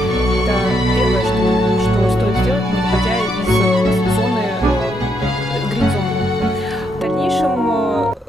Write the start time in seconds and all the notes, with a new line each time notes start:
Already playing: F#2 A3 F#4 A4 D5 F#5 D6
0.01 F#3
0.09 B1 B2 F#3 F#4 A4 D5 C#6
0.20 A3
0.27 F#3 F#4 A4 D5
0.39 D5
0.46 F#3 F#4 A4 D5
0.57 F#5
0.64 B1 B2 F#3 F#4 A4 D5 B5 D6
0.76 F#5
0.84 F#3 F#4 A4 D5
0.94 F#4
1.03 F#3 A3 F#4 A4 D5
1.12 F#3
1.22 A1 A2 F#3 F#4 C#5 A5
1.31 A3
1.40 F#3 F#4 C#5
1.50 C#5
1.59 F#3 F#4 A4 C#5
1.69 F#5
1.78 A1 A2 F#3 F#4 C#5 F#5 C#6
1.87 F#5
1.96 F#3 F#4 A4 C#5
2.07 F#4
2.16 F#3 A3 F#4 C#5
2.26 F#3
2.34 B1 B2 F#3 F#4 D5 F#5
2.44 D4
2.53 F#4
2.61 B4 G#5
2.71 B1 B2 F#3 D4 D5 A5
2.80 F#5
2.89 B1 B2 F#3 F#4 B5
3.08 D5
3.17 F#4 C#6
3.27 D4 D6
3.37 F#3
3.46 A1 A2 F#3 F#4 A4 C#5 C#6
3.56 C#4
3.65 F#4
3.75 C#5 B5
3.84 A1 A2 F#3 C#4 F#4 E5
3.94 F#5
4.04 A1 A2 F#3 F#4 A5
4.13 F#5
4.23 C#5
4.32 F#4
4.42 C#4 F#5
4.51 A3
4.60 B1 B2 G#3 D4 G#4 B4 G#5
4.71 D4
4.80 G#4 E5
4.91 B4
5.01 B1 B2 G#3 B3 D5 F#5
5.11 G#5
5.20 C#2 C#3 G#3 C#4 F5
5.31 C#4
5.41 G#4
5.51 B4
5.61 C#5
5.70 G#5
5.80 F#1 F#2 A3 C#4 F#4 A4 F#5
5.90 C#4
5.99 F#4
6.09 A4
6.20 F#1 F#2 A3 C#5
6.30 F#5
6.40 F#1 F#2 A3 C#4 A5
6.50 F#5
6.59 C#5
6.70 F#4
6.79 F#2 C#4
6.86 C#4
6.90 C#3 F#4
6.95 A#4
7.00 F#3 D#4 F#4 F#5
7.20 C#4
7.38 D#4
7.56 A#3 D#4 A#4 A#5
7.74 C#4
7.94 G#2 C#4
7.98 C#4
8.03 B4
8.07 C#5